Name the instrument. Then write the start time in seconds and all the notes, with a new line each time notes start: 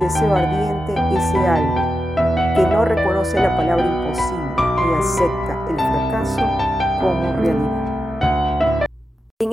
grand piano
Already playing: D#2 A5 B5
0.15 D#3 G5
0.36 F#5
0.96 E2 G5
1.16 A5
1.35 B2 B5
1.55 A5
1.76 G5
2.17 E2 E5
2.37 F#5
2.56 E3 E5
2.65 F#5
2.71 E5
2.97 D5
3.37 B1 F#5
3.78 B2 G5
4.18 B5
4.58 B1 D6
4.78 C6
4.98 G3
5.17 B5
5.78 C2 A5
6.20 G2
6.38 G5
6.59 A5
6.80 G5
7.00 C2
7.39 A3
8.21 D2 F#5
8.61 A2 E5
8.81 D5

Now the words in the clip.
deseo ardiente ese algo que no reconoce la palabra imposible ni acepta el fracaso como realidad. En